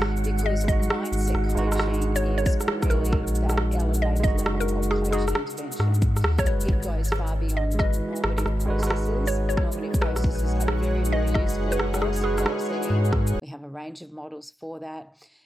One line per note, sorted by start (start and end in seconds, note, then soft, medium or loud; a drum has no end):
0.00 0.89 G#1 loud
0.00 0.63 G#3 medium
0.00 0.66 D#4 medium
0.00 0.68 F#4 medium
0.00 6.69 F#5 medium
0.00 cross-stick loud
0.17 shaker soft
0.24 cabasa medium
0.38 shaker soft
0.46 0.66 D#5 medium
0.61 1.53 G#3 medium
0.61 shaker soft
0.68 1.55 D#4 medium
0.68 0.92 D#5 medium
0.68 kick loud
0.68 cabasa medium
0.72 1.57 F#4 loud
0.83 shaker medium
0.90 cross-stick loud
1.05 shaker soft
1.12 1.33 G#1 loud
1.12 cabasa medium
1.27 shaker medium
1.34 1.55 G#1 loud
1.34 cross-stick soft
1.49 shaker soft
1.55 2.45 G#1 medium
1.55 1.66 G#3 medium
1.55 1.68 D#4 medium
1.55 1.69 F#4 loud
1.55 cabasa medium
1.68 2.85 G#3 medium
1.68 2.89 D#4 medium
1.72 2.91 F#4 loud
1.72 cross-stick medium
1.72 shaker medium
1.79 cross-stick loud
1.94 shaker soft
2.02 cabasa medium
2.16 2.35 C#5 medium
2.16 shaker medium
2.38 2.43 C#5 medium
2.38 shaker soft
2.46 2.55 C#5 medium
2.46 kick loud
2.46 cabasa medium
2.61 cross-stick soft
2.61 shaker medium
2.68 cross-stick loud
2.82 4.18 G#3 medium
2.82 kick loud
2.82 cross-stick medium
2.82 shaker soft
2.90 4.25 A#1 medium
2.90 4.22 D#4 medium
2.90 3.54 A#4 medium
2.90 cabasa medium
2.94 4.24 F#4 medium
3.05 shaker medium
3.13 kick loud
3.13 cross-stick medium
3.27 shaker soft
3.35 cabasa medium
3.50 cross-stick medium
3.50 shaker medium
3.58 cross-stick loud
3.72 shaker soft
3.80 cabasa medium
3.94 shaker medium
4.02 4.22 D#5 medium
4.16 5.09 G#3 medium
4.16 shaker soft
4.23 5.34 F#1 loud
4.23 5.11 D#4 medium
4.23 4.47 D#5 medium
4.23 kick loud
4.23 cabasa medium
4.28 5.13 F#4 loud
4.38 shaker medium
4.46 cross-stick loud
4.60 4.83 A#4 loud
4.60 shaker soft
4.68 cabasa medium
4.83 shaker medium
4.91 5.11 G#4 loud
4.91 cross-stick soft
5.05 shaker soft
5.10 5.22 G#3 medium
5.10 5.24 D#4 medium
5.10 5.36 G#4 medium
5.10 cabasa medium
5.14 5.24 F#4 loud
5.28 cross-stick medium
5.28 shaker medium
5.35 cross-stick loud
5.50 shaker soft
5.57 cabasa medium
5.72 shaker medium
5.79 6.23 G#2 medium
5.79 cross-stick medium
5.94 shaker soft
6.02 kick loud
6.02 cabasa medium
6.17 cross-stick soft
6.17 shaker medium
6.24 6.47 D#2 medium
6.24 cross-stick loud
6.38 6.44 C#5 medium
6.38 kick loud
6.38 cross-stick medium
6.38 shaker soft
6.44 6.67 F#1 loud
6.44 6.89 G#3 medium
6.44 6.90 F#4 medium
6.44 6.91 B4 medium
6.44 6.56 C#5 medium
6.44 cabasa medium
6.60 shaker medium
6.68 8.01 G#1 medium
6.68 kick loud
6.83 13.40 D#4 medium
6.83 shaker soft
7.05 shaker medium
7.10 13.40 G#4 medium
7.10 13.40 C#5 medium
7.10 cross-stick loud
7.27 shaker soft
7.44 13.40 F#5 medium
7.49 shaker medium
7.57 7.78 D#5 medium
7.71 8.64 G#3 medium
7.71 shaker soft
7.79 8.66 F#4 medium
7.79 8.68 B4 medium
7.79 8.03 D#5 medium
7.79 kick loud
7.79 cross-stick medium
7.93 shaker medium
8.16 shaker soft
8.24 8.45 G#1 loud
8.24 cross-stick loud
8.38 cross-stick medium
8.38 shaker medium
8.45 8.67 G#1 loud
8.45 cross-stick medium
8.60 shaker soft
8.66 9.56 G#1 medium
8.66 8.78 G#3 medium
8.66 8.79 F#4 medium
8.70 8.80 B4 medium
8.79 9.97 G#3 medium
8.79 10.00 F#4 medium
8.79 cross-stick medium
8.79 shaker medium
8.87 10.02 B4 loud
8.87 cross-stick loud
9.05 shaker soft
9.27 9.46 C#5 medium
9.27 shaker medium
9.49 9.54 C#5 medium
9.49 shaker soft
9.57 9.66 C#5 medium
9.57 kick loud
9.57 cross-stick medium
9.72 shaker medium
9.94 11.30 G#3 medium
9.94 kick loud
9.94 shaker soft
10.01 11.37 A#1 medium
10.01 11.33 F#4 medium
10.01 10.65 B4 medium
10.01 cross-stick loud
10.06 11.35 B4 medium
10.16 cross-stick medium
10.16 shaker medium
10.24 kick loud
10.38 shaker soft
10.61 shaker medium
10.68 cross-stick loud
10.83 shaker soft
11.05 shaker medium
11.12 11.33 D#5 medium
11.27 12.20 G#3 medium
11.27 shaker soft
11.34 12.45 F#1 medium
11.34 12.22 F#4 medium
11.34 11.58 D#5 medium
11.34 kick loud
11.34 cross-stick medium
11.39 12.24 B4 loud
11.49 shaker medium
11.72 11.95 B4 medium
11.72 shaker soft
11.79 cross-stick loud
11.94 cross-stick medium
11.94 shaker medium
12.02 12.22 G#4 medium
12.02 cross-stick medium
12.16 shaker soft
12.21 12.33 G#3 medium
12.21 12.35 F#4 medium
12.21 12.47 G#4 medium
12.21 12.35 B4 loud
12.34 13.40 G#3 medium
12.38 13.40 F#4 medium
12.38 13.40 B4 medium
12.38 cross-stick soft
12.38 shaker medium
12.46 cross-stick loud
12.61 shaker soft
12.83 shaker medium
12.90 13.33 G#2 loud
13.05 shaker soft
13.13 kick loud
13.13 cross-stick medium
13.27 shaker medium
13.34 13.40 D#1 medium